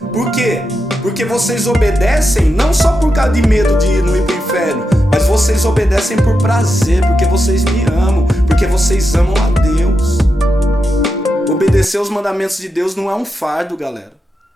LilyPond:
<<
  \new Staff \with { instrumentName = "Synth pluck" } { \time 4/4 \key g \minor \tempo 4 = 142 r8 f''2.~ f''8 | f''4 r4. e''8 r4 | r8 d''2 c''4. | d''4 r4. c''8 r4 |
r8 f''2.~ f''8 | f''4 r4. e''8 r4 | r8 d''2 c''4. | }
  \new Staff \with { instrumentName = "Ambient pad" } { \time 4/4 \key g \minor <c g bes f'>1 | <g d' f' bes'>1~ | <g d' f' bes'>1 | <c bes>1~ |
<c bes>1 | <d' bes'>1~ | <d' bes'>1 | }
  \new Staff \with { instrumentName = "808-style bass" } { \clef bass \time 4/4 \key g \minor r1 | g,,4. g,,4 g,,4 d,8 | g,,2 r4. g,8 | c,4 d,16 c,16 c,8 r8 g,4. |
c,2~ c,8 c,4 c,8 | g,,4. g,,4 g,,4 d,8 | g,,2 r4. g,8 | }
  \new DrumStaff \with { instrumentName = "Drums" } \drummode { \time 4/4 r4 r8 hho8 sn4 r4 | <hh bd>8 hh8 hh8 <hh bd>8 <hh sn>8 <hh bd>8 hh8 hh8 | <hh bd>8 hh8 hh8 hho8 <hh sn>8 hh8 hh8 <hh bd>8 | <hh bd>8 hh8 hh8 <hh bd>8 <hh sn>8 <hh bd>8 hh8 hh8 |
<hh bd>8 hh8 hh8 hho8 <hh sn>8 <hh bd>8 hh8 <hh bd>8 | <hh bd>8 hh8 hh8 <hh bd>8 <hh sn>8 <hh bd>8 hh8 hh8 | <hh bd>8 hh8 hh8 hho8 <hh sn>8 hh8 hh8 <hh bd>8 | }
>>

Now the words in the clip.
Por quê? Porque vocês obedecem não só por causa de medo de não ir para o inferno, mas vocês obedecem por prazer, porque vocês me amam, porque vocês amam a Deus. Obedecer os mandamentos de Deus não é um fardo, galera.